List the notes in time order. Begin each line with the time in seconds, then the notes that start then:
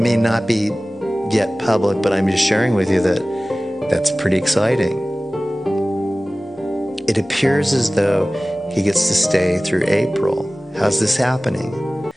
0.01 G2 A#4 D5
0.36 A#3
0.70 C4 A4 C5
1.01 A#3 G4 A#4
1.32 C4
1.62 A#3 F4 A4
1.94 G2 D#4 G4
2.25 C4
2.57 D4 F4
2.87 C4 D#4 A4
3.19 D4 G4 A#4
3.50 C4 A4 C5
3.82 D3 A4 D5
4.12 C4
4.42 D4 A4 C5
4.71 C4 G4 A#4
5.03 D4
5.33 C4 F#4 A4
5.65 G2 D4 G4
5.96 A#3
6.26 C4 D4 F4
6.57 A#3 D4 G4
6.88 C4
7.17 A#3
7.45 G2 A#4 F5
7.75 D#3
8.04 D#3 A#3 C5 D#5
8.21 A4 C5
8.35 F2 A4 D5
8.65 F3
8.95 F3 A3 A4 C5
9.23 D#3 C5 D#5
9.53 G3
9.82 G3 C4 A#4 D5
10.13 D3 D4 G4
10.44 F3 F4 A4
10.75 F3 A#3 G4 A#4
11.06 C3 A4 C5
11.39 D#3
11.56 F4 A4
11.72 D#3 A3 G4 A#4
12.04 D3 F#4 A4